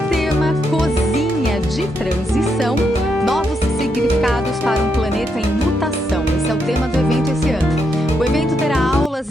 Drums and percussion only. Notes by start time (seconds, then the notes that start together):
0.13 kick, cross-stick, ride
0.31 kick, cross-stick, ride
0.63 cross-stick, ride
0.79 kick, ride
0.97 kick, cross-stick, ride
1.14 cross-stick
1.29 ride
1.45 kick, cross-stick, ride
1.63 kick, ride
1.80 cross-stick
1.96 ride
2.11 kick, cross-stick, ride
2.29 kick, ride
2.46 cross-stick
2.62 ride
2.77 kick, cross-stick, ride
2.95 kick, cross-stick, ride
3.28 cross-stick, ride
3.44 kick, ride
3.62 kick, cross-stick, ride
3.79 cross-stick
3.94 ride
4.10 kick, cross-stick, ride
4.28 kick, ride
4.45 cross-stick
4.61 ride
4.76 kick, cross-stick, ride
4.94 kick, ride
5.11 cross-stick
5.27 ride
5.43 kick, cross-stick, ride
5.61 kick, cross-stick, ride
5.93 cross-stick, ride
6.09 kick, ride
6.27 kick, cross-stick, ride
6.44 cross-stick
6.60 ride
6.76 kick, cross-stick, ride
6.94 kick, ride
7.11 cross-stick
7.27 ride
7.42 kick, cross-stick, ride
7.60 kick, ride
7.77 cross-stick
7.93 ride
8.08 kick, cross-stick, ride
8.27 kick, cross-stick, ride
8.59 cross-stick, ride
8.75 kick, ride
8.93 kick, cross-stick, ride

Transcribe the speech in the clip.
tema Cozinha de Transição, novos significados para um planeta em mutação. Esse é o tema do evento esse ano. O evento terá aulas